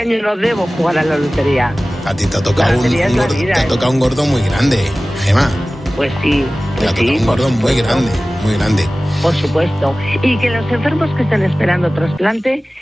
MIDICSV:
0, 0, Header, 1, 7, 480
1, 0, Start_track
1, 0, Key_signature, 1, "major"
1, 0, Tempo, 453515
1, 1417, Time_signature, 4, 2, 24, 8
1, 12886, End_track
2, 0, Start_track
2, 0, Title_t, "Transistor combo organ"
2, 0, Program_c, 0, 18
2, 1414, Note_on_c, 0, 67, 75
2, 1420, Note_on_c, 0, 71, 70
2, 1424, Note_on_c, 0, 74, 82
2, 4536, Note_on_c, 0, 78, 75
2, 4754, Note_off_c, 0, 78, 0
2, 4781, Note_on_c, 0, 79, 69
2, 4997, Note_off_c, 0, 79, 0
2, 5004, Note_on_c, 0, 83, 71
2, 5202, Note_off_c, 0, 67, 0
2, 5206, Note_off_c, 0, 71, 0
2, 5207, Note_off_c, 0, 74, 0
2, 5228, Note_off_c, 0, 83, 0
2, 5238, Note_on_c, 0, 67, 77
2, 5265, Note_on_c, 0, 76, 91
2, 5267, Note_on_c, 0, 83, 76
2, 9061, Note_off_c, 0, 67, 0
2, 9074, Note_off_c, 0, 76, 0
2, 9075, Note_off_c, 0, 83, 0
2, 9118, Note_on_c, 0, 74, 91
2, 9121, Note_on_c, 0, 67, 79
2, 9133, Note_on_c, 0, 71, 73
2, 12882, Note_off_c, 0, 74, 0
2, 12885, Note_off_c, 0, 67, 0
2, 12886, Note_off_c, 0, 71, 0
2, 12886, End_track
3, 0, Start_track
3, 0, Title_t, "Distorted electric guitar"
3, 0, Program_c, 1, 30
3, 1420, Note_on_c, 1, 43, 79
3, 1429, Note_on_c, 1, 55, 100
3, 1649, Note_off_c, 1, 43, 0
3, 1654, Note_off_c, 1, 55, 0
3, 1661, Note_on_c, 1, 43, 73
3, 1849, Note_off_c, 1, 43, 0
3, 1895, Note_on_c, 1, 41, 100
3, 1901, Note_on_c, 1, 53, 97
3, 2126, Note_off_c, 1, 41, 0
3, 2128, Note_off_c, 1, 53, 0
3, 2607, Note_on_c, 1, 43, 93
3, 2621, Note_on_c, 1, 55, 107
3, 2840, Note_off_c, 1, 43, 0
3, 2847, Note_off_c, 1, 55, 0
3, 2850, Note_on_c, 1, 46, 86
3, 2860, Note_on_c, 1, 58, 98
3, 3081, Note_off_c, 1, 46, 0
3, 3086, Note_off_c, 1, 58, 0
3, 3099, Note_on_c, 1, 43, 87
3, 3105, Note_on_c, 1, 55, 104
3, 3325, Note_off_c, 1, 43, 0
3, 3328, Note_off_c, 1, 55, 0
3, 3337, Note_on_c, 1, 43, 88
3, 3352, Note_on_c, 1, 55, 103
3, 3557, Note_off_c, 1, 43, 0
3, 3570, Note_on_c, 1, 43, 74
3, 3571, Note_off_c, 1, 55, 0
3, 3759, Note_off_c, 1, 43, 0
3, 3807, Note_on_c, 1, 41, 95
3, 3815, Note_on_c, 1, 53, 108
3, 4038, Note_off_c, 1, 41, 0
3, 4043, Note_off_c, 1, 53, 0
3, 4521, Note_on_c, 1, 43, 102
3, 4534, Note_on_c, 1, 55, 113
3, 4756, Note_off_c, 1, 43, 0
3, 4758, Note_on_c, 1, 46, 97
3, 4762, Note_off_c, 1, 55, 0
3, 4771, Note_on_c, 1, 58, 122
3, 4994, Note_on_c, 1, 43, 90
3, 4995, Note_off_c, 1, 46, 0
3, 5001, Note_off_c, 1, 58, 0
3, 5008, Note_on_c, 1, 55, 104
3, 5216, Note_off_c, 1, 43, 0
3, 5224, Note_off_c, 1, 55, 0
3, 5229, Note_on_c, 1, 43, 90
3, 5237, Note_on_c, 1, 55, 95
3, 5462, Note_off_c, 1, 43, 0
3, 5475, Note_off_c, 1, 55, 0
3, 5475, Note_on_c, 1, 43, 80
3, 5674, Note_off_c, 1, 43, 0
3, 5699, Note_on_c, 1, 41, 92
3, 5713, Note_on_c, 1, 53, 101
3, 5947, Note_off_c, 1, 41, 0
3, 5954, Note_off_c, 1, 53, 0
3, 6440, Note_on_c, 1, 43, 97
3, 6450, Note_on_c, 1, 55, 106
3, 6675, Note_on_c, 1, 46, 101
3, 6680, Note_off_c, 1, 43, 0
3, 6685, Note_off_c, 1, 55, 0
3, 6690, Note_on_c, 1, 58, 103
3, 6918, Note_off_c, 1, 46, 0
3, 6922, Note_on_c, 1, 43, 91
3, 6926, Note_off_c, 1, 58, 0
3, 6933, Note_on_c, 1, 55, 103
3, 7149, Note_off_c, 1, 43, 0
3, 7158, Note_off_c, 1, 55, 0
3, 7161, Note_on_c, 1, 43, 89
3, 7171, Note_on_c, 1, 55, 101
3, 7403, Note_off_c, 1, 43, 0
3, 7408, Note_off_c, 1, 55, 0
3, 7419, Note_on_c, 1, 43, 73
3, 7611, Note_off_c, 1, 43, 0
3, 7650, Note_on_c, 1, 41, 84
3, 7662, Note_on_c, 1, 53, 105
3, 7889, Note_off_c, 1, 41, 0
3, 7895, Note_off_c, 1, 53, 0
3, 8134, Note_on_c, 1, 46, 89
3, 8146, Note_on_c, 1, 58, 103
3, 8603, Note_off_c, 1, 46, 0
3, 8607, Note_on_c, 1, 53, 94
3, 8620, Note_off_c, 1, 58, 0
3, 8625, Note_on_c, 1, 65, 111
3, 8850, Note_off_c, 1, 53, 0
3, 8859, Note_off_c, 1, 65, 0
3, 8868, Note_on_c, 1, 43, 91
3, 8882, Note_on_c, 1, 55, 104
3, 9075, Note_off_c, 1, 43, 0
3, 9088, Note_on_c, 1, 43, 89
3, 9108, Note_off_c, 1, 55, 0
3, 9114, Note_on_c, 1, 50, 90
3, 9132, Note_on_c, 1, 55, 100
3, 12886, Note_off_c, 1, 43, 0
3, 12886, Note_off_c, 1, 50, 0
3, 12886, Note_off_c, 1, 55, 0
3, 12886, End_track
4, 0, Start_track
4, 0, Title_t, "Fingered electric bass"
4, 0, Program_c, 2, 33
4, 1424, Note_on_c, 2, 31, 102
4, 1642, Note_off_c, 2, 31, 0
4, 1676, Note_on_c, 2, 31, 86
4, 1885, Note_off_c, 2, 31, 0
4, 1892, Note_on_c, 2, 29, 96
4, 2114, Note_off_c, 2, 29, 0
4, 2609, Note_on_c, 2, 31, 98
4, 2831, Note_off_c, 2, 31, 0
4, 2849, Note_on_c, 2, 34, 96
4, 3071, Note_off_c, 2, 34, 0
4, 3089, Note_on_c, 2, 31, 99
4, 3310, Note_off_c, 2, 31, 0
4, 3328, Note_on_c, 2, 31, 91
4, 3547, Note_off_c, 2, 31, 0
4, 3553, Note_on_c, 2, 31, 83
4, 3782, Note_off_c, 2, 31, 0
4, 3805, Note_on_c, 2, 29, 95
4, 4028, Note_off_c, 2, 29, 0
4, 4521, Note_on_c, 2, 31, 96
4, 4746, Note_off_c, 2, 31, 0
4, 4766, Note_on_c, 2, 34, 97
4, 4989, Note_off_c, 2, 34, 0
4, 5003, Note_on_c, 2, 31, 97
4, 5228, Note_off_c, 2, 31, 0
4, 5253, Note_on_c, 2, 31, 100
4, 5474, Note_off_c, 2, 31, 0
4, 5496, Note_on_c, 2, 31, 91
4, 5716, Note_off_c, 2, 31, 0
4, 5737, Note_on_c, 2, 29, 101
4, 5957, Note_off_c, 2, 29, 0
4, 6460, Note_on_c, 2, 31, 96
4, 6680, Note_off_c, 2, 31, 0
4, 6698, Note_on_c, 2, 34, 104
4, 6920, Note_off_c, 2, 34, 0
4, 6949, Note_on_c, 2, 31, 87
4, 7166, Note_off_c, 2, 31, 0
4, 7178, Note_on_c, 2, 31, 104
4, 7402, Note_off_c, 2, 31, 0
4, 7439, Note_on_c, 2, 31, 82
4, 7654, Note_off_c, 2, 31, 0
4, 7658, Note_on_c, 2, 29, 99
4, 7883, Note_off_c, 2, 29, 0
4, 8144, Note_on_c, 2, 34, 102
4, 8592, Note_off_c, 2, 34, 0
4, 8618, Note_on_c, 2, 41, 103
4, 8846, Note_off_c, 2, 41, 0
4, 8885, Note_on_c, 2, 31, 94
4, 9101, Note_off_c, 2, 31, 0
4, 9109, Note_on_c, 2, 31, 99
4, 12873, Note_off_c, 2, 31, 0
4, 12886, End_track
5, 0, Start_track
5, 0, Title_t, "Muted distorted electric guitar strokes"
5, 2135, Note_on_c, 9, 29, 58
5, 2241, Note_off_c, 9, 29, 0
5, 2374, Note_on_c, 9, 29, 55
5, 2480, Note_off_c, 9, 29, 0
5, 4048, Note_on_c, 9, 29, 60
5, 4154, Note_off_c, 9, 29, 0
5, 4285, Note_on_c, 9, 29, 56
5, 4391, Note_off_c, 9, 29, 0
5, 5955, Note_on_c, 9, 29, 60
5, 6060, Note_off_c, 9, 29, 0
5, 6201, Note_on_c, 9, 29, 63
5, 6307, Note_off_c, 9, 29, 0
5, 7896, Note_on_c, 9, 29, 61
5, 8002, Note_off_c, 9, 29, 0
5, 12886, End_track
6, 0, Start_track
6, 0, Title_t, "Muted fingered electric bass strokes"
6, 2145, Note_on_c, 9, 29, 40
6, 2250, Note_off_c, 9, 29, 0
6, 2375, Note_on_c, 9, 29, 46
6, 2481, Note_off_c, 9, 29, 0
6, 4036, Note_on_c, 9, 29, 42
6, 4142, Note_off_c, 9, 29, 0
6, 4286, Note_on_c, 9, 29, 45
6, 4392, Note_off_c, 9, 29, 0
6, 5981, Note_on_c, 9, 29, 40
6, 6087, Note_off_c, 9, 29, 0
6, 6211, Note_on_c, 9, 29, 49
6, 6317, Note_off_c, 9, 29, 0
6, 7927, Note_on_c, 9, 29, 45
6, 8033, Note_off_c, 9, 29, 0
6, 12886, End_track
7, 0, Start_track
7, 0, Title_t, "Drums"
7, 465, Note_on_c, 9, 38, 74
7, 571, Note_off_c, 9, 38, 0
7, 588, Note_on_c, 9, 38, 71
7, 694, Note_off_c, 9, 38, 0
7, 707, Note_on_c, 9, 38, 77
7, 813, Note_off_c, 9, 38, 0
7, 826, Note_on_c, 9, 38, 94
7, 931, Note_off_c, 9, 38, 0
7, 943, Note_on_c, 9, 38, 85
7, 1049, Note_off_c, 9, 38, 0
7, 1064, Note_on_c, 9, 38, 93
7, 1170, Note_off_c, 9, 38, 0
7, 1175, Note_on_c, 9, 38, 99
7, 1280, Note_off_c, 9, 38, 0
7, 1293, Note_on_c, 9, 38, 98
7, 1398, Note_off_c, 9, 38, 0
7, 1406, Note_on_c, 9, 46, 58
7, 1407, Note_on_c, 9, 38, 111
7, 1416, Note_on_c, 9, 36, 107
7, 1512, Note_off_c, 9, 46, 0
7, 1513, Note_off_c, 9, 38, 0
7, 1521, Note_off_c, 9, 36, 0
7, 1879, Note_on_c, 9, 46, 65
7, 1880, Note_on_c, 9, 38, 126
7, 1892, Note_on_c, 9, 36, 118
7, 1985, Note_off_c, 9, 46, 0
7, 1986, Note_off_c, 9, 38, 0
7, 1998, Note_off_c, 9, 36, 0
7, 2369, Note_on_c, 9, 46, 64
7, 2370, Note_on_c, 9, 38, 121
7, 2371, Note_on_c, 9, 36, 110
7, 2475, Note_off_c, 9, 46, 0
7, 2476, Note_off_c, 9, 38, 0
7, 2477, Note_off_c, 9, 36, 0
7, 2848, Note_on_c, 9, 46, 62
7, 2849, Note_on_c, 9, 36, 109
7, 2849, Note_on_c, 9, 38, 104
7, 2954, Note_off_c, 9, 46, 0
7, 2955, Note_off_c, 9, 36, 0
7, 2955, Note_off_c, 9, 38, 0
7, 3324, Note_on_c, 9, 46, 62
7, 3325, Note_on_c, 9, 36, 116
7, 3325, Note_on_c, 9, 38, 120
7, 3430, Note_off_c, 9, 46, 0
7, 3431, Note_off_c, 9, 36, 0
7, 3431, Note_off_c, 9, 38, 0
7, 3800, Note_on_c, 9, 46, 62
7, 3801, Note_on_c, 9, 38, 115
7, 3806, Note_on_c, 9, 36, 109
7, 3906, Note_off_c, 9, 46, 0
7, 3907, Note_off_c, 9, 38, 0
7, 3911, Note_off_c, 9, 36, 0
7, 4274, Note_on_c, 9, 46, 57
7, 4275, Note_on_c, 9, 38, 112
7, 4282, Note_on_c, 9, 36, 108
7, 4380, Note_off_c, 9, 46, 0
7, 4381, Note_off_c, 9, 38, 0
7, 4388, Note_off_c, 9, 36, 0
7, 4760, Note_on_c, 9, 46, 58
7, 4761, Note_on_c, 9, 38, 103
7, 4762, Note_on_c, 9, 36, 106
7, 4865, Note_off_c, 9, 46, 0
7, 4867, Note_off_c, 9, 38, 0
7, 4868, Note_off_c, 9, 36, 0
7, 5245, Note_on_c, 9, 36, 109
7, 5251, Note_on_c, 9, 46, 63
7, 5252, Note_on_c, 9, 38, 118
7, 5351, Note_off_c, 9, 36, 0
7, 5357, Note_off_c, 9, 46, 0
7, 5358, Note_off_c, 9, 38, 0
7, 5724, Note_on_c, 9, 46, 63
7, 5725, Note_on_c, 9, 38, 107
7, 5726, Note_on_c, 9, 36, 111
7, 5830, Note_off_c, 9, 46, 0
7, 5831, Note_off_c, 9, 38, 0
7, 5832, Note_off_c, 9, 36, 0
7, 6199, Note_on_c, 9, 46, 60
7, 6200, Note_on_c, 9, 38, 111
7, 6207, Note_on_c, 9, 36, 116
7, 6304, Note_off_c, 9, 46, 0
7, 6306, Note_off_c, 9, 38, 0
7, 6313, Note_off_c, 9, 36, 0
7, 6686, Note_on_c, 9, 46, 67
7, 6687, Note_on_c, 9, 38, 105
7, 6689, Note_on_c, 9, 36, 110
7, 6792, Note_off_c, 9, 46, 0
7, 6793, Note_off_c, 9, 38, 0
7, 6795, Note_off_c, 9, 36, 0
7, 7170, Note_on_c, 9, 46, 64
7, 7171, Note_on_c, 9, 38, 108
7, 7172, Note_on_c, 9, 36, 125
7, 7276, Note_off_c, 9, 46, 0
7, 7277, Note_off_c, 9, 38, 0
7, 7278, Note_off_c, 9, 36, 0
7, 7647, Note_on_c, 9, 46, 64
7, 7648, Note_on_c, 9, 38, 115
7, 7654, Note_on_c, 9, 36, 119
7, 7753, Note_off_c, 9, 46, 0
7, 7754, Note_off_c, 9, 38, 0
7, 7760, Note_off_c, 9, 36, 0
7, 8127, Note_on_c, 9, 46, 60
7, 8128, Note_on_c, 9, 38, 120
7, 8138, Note_on_c, 9, 36, 110
7, 8233, Note_off_c, 9, 46, 0
7, 8234, Note_off_c, 9, 38, 0
7, 8244, Note_off_c, 9, 36, 0
7, 8612, Note_on_c, 9, 46, 54
7, 8613, Note_on_c, 9, 38, 110
7, 8622, Note_on_c, 9, 36, 105
7, 8718, Note_off_c, 9, 46, 0
7, 8719, Note_off_c, 9, 38, 0
7, 8728, Note_off_c, 9, 36, 0
7, 9101, Note_on_c, 9, 38, 109
7, 9106, Note_on_c, 9, 36, 101
7, 9207, Note_off_c, 9, 38, 0
7, 9212, Note_off_c, 9, 36, 0
7, 12886, End_track
0, 0, End_of_file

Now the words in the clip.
año no debo jugar a la lotería. A ti te ha tocado, un, gordo, vida, te ha ¿eh? tocado un gordo muy grande, Gemma. Pues sí, pues sí, un gordo muy grande, muy grande. Por supuesto. Y que los enfermos que estén esperando trasplante,